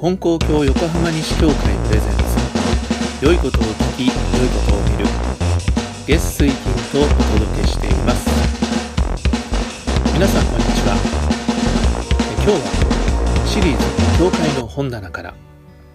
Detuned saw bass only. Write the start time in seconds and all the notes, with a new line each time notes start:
0.41 A#1
0.95 C2
1.30 F1
1.65 A#1
2.37 C2
2.55 F2
3.26 A#1
3.80 C2
4.16 F1
4.51 A#1
5.23 C2
5.41 F2
6.12 F1
6.66 G1
7.01 C2
7.37 F1
8.09 G1
8.27 D2
8.98 F1
9.52 G1
9.87 C2
10.23 F1
10.95 G1
11.12 D2
11.66 F1
11.84 A#1
12.38 C2
12.73 F1
13.08 A#1
13.80 C2
13.98 F2